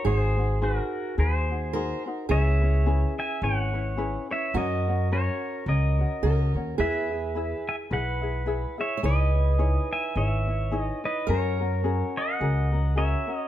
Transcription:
Already playing: steel-string acoustic guitar F#4
0.05 upright bass G#1, ukulele D#4 F#4 G#4 C5, steel-string acoustic guitar G#4, pedal steel guitar G#4 C#5
0.18 pedal steel guitar C5
0.37 ukulele D#4 F#4 C5
0.61 ukulele D#4 F#4 G#4 C5, pedal steel guitar F#4 A#4
1.18 upright bass D#2, ukulele D#4 F#4 G#4 C5, pedal steel guitar G#4 C5
1.50 ukulele D#4 F#4 C5
1.73 ukulele D#4 F#4 G#4 C5, steel-string acoustic guitar A#4
2.06 ukulele D#4 F#4 C5
2.29 upright bass C#2, ukulele C#4 E4 G#4 B4, steel-string acoustic guitar G#4, pedal steel guitar C#5 E5
2.62 ukulele C#4 E4 B4
2.86 ukulele C#4 E4 G#4 B4
3.19 pedal steel guitar E5 G#5
3.42 upright bass G#1, ukulele C#4 E4 G#4 B4, pedal steel guitar C#5 F#5
3.73 ukulele C#4 E4 B4
3.97 ukulele C#4 E4 G#4 B4
4.30 ukulele C#4 E4 B4, pedal steel guitar C#5 E5
4.54 upright bass F#2, ukulele C#4 F#4 A#4 C#5, steel-string acoustic guitar F#4, pedal steel guitar A#4 D#5
4.88 ukulele C#4 F#4 C#5
5.12 ukulele C#4 F#4 A#4 C#5, pedal steel guitar A#4 C#5
5.66 upright bass C#2, ukulele C#4 F#4 A#4 C#5, pedal steel guitar A#4 D#5
5.99 ukulele C#4 F#4 C#5
6.22 upright bass C#2, ukulele C#4 F#4 A#4 C#5, steel-string acoustic guitar A#4
6.54 upright bass D#2, ukulele C#4 F#4 C#5
6.78 upright bass E2, ukulele E4 G#4 B4 E5, steel-string acoustic guitar G#4, pedal steel guitar B4 E5
7.11 ukulele E4 G#4 E5
7.35 ukulele E4 G#4 B4 E5
7.69 pedal steel guitar E5 G#5
7.90 upright bass B1, ukulele E4 G#4 B4 E5, pedal steel guitar B4 F#5
8.21 ukulele E4 G#4 E5
8.46 ukulele E4 G#4 B4 E5
8.78 ukulele E4 G#4 E5, pedal steel guitar C#5 E5
8.97 steel-string acoustic guitar C#5
9.03 upright bass C#2, ukulele D#4 E4 G#4 C#5, pedal steel guitar G#4 D#5, steel-string acoustic guitar B4
9.33 ukulele D#4 E4 C#5
9.58 ukulele D#4 E4 G#4 C#5
9.93 pedal steel guitar E5 G#5
10.16 upright bass G#1, ukulele D#4 E4 G#4 C#5, pedal steel guitar C#5 E5
10.47 ukulele D#4 E4 C#5
10.71 ukulele D#4 E4 G#4 C#5
10.78 pedal steel guitar D#5
11.04 ukulele D#4 E4 C#5, pedal steel guitar B4 D#5
11.27 upright bass F#2, ukulele C#4 F#4 G#4 A#4, steel-string acoustic guitar A#4, pedal steel guitar A#4 C#5
11.60 ukulele C#4 F#4 A#4
11.84 ukulele C#4 F#4 G#4 A#4
12.17 pedal steel guitar D#5 F#5
12.40 upright bass C#2, ukulele C#4 F#4 G#4 A#4
12.72 ukulele C#4 F#4 A#4
12.96 ukulele C#4 F#4 G#4 A#4, pedal steel guitar C#5 E5
13.27 ukulele C#4 F#4 A#4
13.35 pedal steel guitar D#5

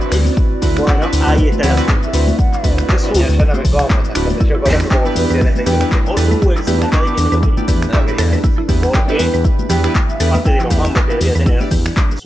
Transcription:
Already playing: ambient pad C4 E4 F#4 B4 D5
0.00 synth keys C4 D4 E4 F#4 B4, shaker
0.12 analog synth bass D2, finger snap, open hi-hat, shaker
0.25 high conga, shaker
0.37 kick, shaker
0.62 analog synth bass D2, synth keys C4 D4 E4 F#4 B4, kick, open hi-hat, high conga, shaker
0.77 finger snap, shaker
0.87 flute F#5, kick, clap, shaker
1.01 synth keys C4 D4 E4 F#4 B4, shaker
1.13 analog synth bass D2, open hi-hat, high conga, shaker
1.27 analog synth bass D2, shaker
1.38 kick, shaker
1.52 high conga, shaker
1.63 analog synth bass D2, synth keys C4 D4 E4 F#4 B4, flute F#5, open hi-hat, low conga, shaker
1.77 synth keys C4 D4 E4 F#4 B4, finger snap, shaker
1.88 kick, clap, high conga, shaker
2.03 flute E5, shaker
2.13 analog synth bass D2, synth keys C4 D4 E4 F#4 B4, open hi-hat, shaker
2.28 high conga, shaker
2.39 flute F#5, kick, shaker
2.53 clap, shaker
2.63 analog synth bass D2, synth keys C4 D4 E4 F#4 B4, kick, open hi-hat, high conga, shaker
2.78 finger snap, shaker
2.89 kick, clap, shaker
3.03 synth keys C4 D4 E4 F#4 B4, shaker
3.14 analog synth bass D2, open hi-hat, high conga, shaker
3.29 analog synth bass D2, shaker
3.40 kick, shaker
3.53 synth keys C4 D4 E4 F#4 C5, high conga, shaker
3.64 analog synth bass C2, kick, open hi-hat, low conga, shaker
3.79 finger snap, shaker
3.90 kick, clap, high conga, shaker
4.04 shaker
4.15 analog synth bass D1, synth keys C4 D4 E4 F#4 B4, finger snap, open hi-hat, shaker
4.30 high conga, shaker
4.40 ambient pad G3 D4, synth arpeggio sound E4, kick, shaker
4.55 synth arpeggio sound E4
4.65 analog synth bass E2, synth keys B3 D4 E4 G4 B4, synth arpeggio sound G4, kick, open hi-hat, high conga, shaker
4.80 finger snap, shaker
4.91 synth arpeggio sound D4, flute G5, kick, clap, shaker
5.04 synth keys B3 D4 E4 G4 B4, shaker
5.15 analog synth bass E2, open hi-hat, high conga, shaker
5.30 analog synth bass E2, synth arpeggio sound B4, shaker
5.41 synth arpeggio sound E4, kick, shaker
5.56 high conga, shaker
5.66 analog synth bass E2, synth keys B3 D4 E4 G4 B4, synth arpeggio sound G4, flute G5, open hi-hat, low conga, shaker
5.80 synth keys B3 D4 E4 G4 B4, finger snap, shaker
5.91 kick, clap, high conga, shaker
6.06 shaker
6.16 analog synth bass E2, synth keys B3 D4 E4 G4 B4, synth arpeggio sound A4, open hi-hat, shaker
6.31 synth arpeggio sound B4, high conga, shaker
6.42 synth arpeggio sound E4, kick, shaker
6.56 synth arpeggio sound E4, clap, shaker
6.67 analog synth bass E2, synth keys B3 D4 E4 G4 B4, synth arpeggio sound G4, open hi-hat, high conga, shaker
6.82 flute A5, finger snap, shaker
6.92 synth arpeggio sound D4, flute D6, kick, clap, shaker
7.06 synth keys B3 D4 E4 G4 B4, shaker
7.18 analog synth bass E2, open hi-hat, high conga, shaker
7.32 analog synth bass E2, synth arpeggio sound B4, shaker
7.43 synth arpeggio sound E4, kick, shaker
7.57 synth keys B3 D4 E4 G4 D5, high conga, shaker
7.68 analog synth bass E2, synth keys B3 D4 E4 G4 B4, synth arpeggio sound G4, kick, open hi-hat, low conga, shaker
7.82 finger snap, shaker
7.93 synth keys B3 D4 E4 G4 E5, kick, clap, high conga, shaker
8.07 synth keys B3 D4 E4 G4 B4, shaker
8.18 analog synth bass E2, synth arpeggio sound A4, finger snap, open hi-hat, shaker
8.32 synth arpeggio sound B4, high conga, shaker
8.44 synth arpeggio sound E4, kick, shaker
8.58 synth arpeggio sound E4
8.68 analog synth bass E2, synth keys B3 D4 E4 G4 B4, synth arpeggio sound G4, kick, open hi-hat, high conga, shaker
8.83 finger snap, shaker
8.94 synth arpeggio sound D4, flute G5, kick, clap, shaker
9.07 synth keys B3 D4 E4 G4 B4, shaker
9.19 analog synth bass E2, open hi-hat, high conga, shaker
9.34 analog synth bass E2, synth arpeggio sound B4, shaker
9.44 synth arpeggio sound E4, kick, shaker
9.59 high conga, shaker
9.69 analog synth bass E2, synth keys B3 D4 E4 G4 B4, synth arpeggio sound G4, flute G5, open hi-hat, low conga, shaker
9.84 synth keys B3 D4 E4 G4 B4, finger snap, shaker
9.95 kick, clap, high conga, shaker
10.09 flute E5, shaker
10.20 analog synth bass E2, synth keys B3 D4 E4 G4 B4, synth arpeggio sound A4, open hi-hat, shaker
10.34 synth arpeggio sound B4, high conga, shaker
10.45 synth arpeggio sound E4, flute G5, kick, shaker
10.60 synth arpeggio sound E4, clap, low conga, shaker
10.70 analog synth bass E2, synth keys B3 D4 E4 G4 B4, synth arpeggio sound G4, kick, open hi-hat, high conga, shaker
10.85 finger snap, shaker
10.96 synth arpeggio sound D4, kick, clap, shaker
11.10 synth keys B3 D4 E4 G4 B4, shaker
11.21 analog synth bass E2, open hi-hat, high conga, shaker
11.35 analog synth bass E2, synth arpeggio sound B4, shaker
11.46 synth arpeggio sound E4, kick, shaker
11.60 synth keys B3 D4 E4 G4 D5, high conga, shaker
11.71 analog synth bass E2, synth arpeggio sound G4, kick, open hi-hat, low conga, shaker
11.86 finger snap, shaker
11.97 kick, clap, high conga, shaker
12.11 shaker

